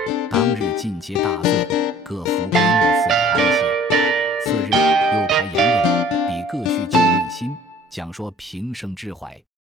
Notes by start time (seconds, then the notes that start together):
0.06 C4 D4 A4
0.34 A#3 D#4 G4
0.61 D#4 G4
1.15 D#4 G4
1.43 F3 C4 D4 A#4
1.70 C4 D4 A#4
2.25 C4 D4 A#4
2.52 F3 C4 D4 A4 F5 A5
2.81 C4 D4 A4
3.10 D5 F5
3.35 C4 D4 A4 A#4 D5
3.90 C4 D4 A4 A#4 D5
4.46 C4 D4 A4
4.73 A#3 D#4 G4 D#5 G5
5.01 G4
5.29 A#4 D#5
5.55 D#4 G4 D5 F5
5.84 F3 C4 D4
6.11 C4 D4
6.66 C4 D4
6.93 F3 C4 D4 A4 A5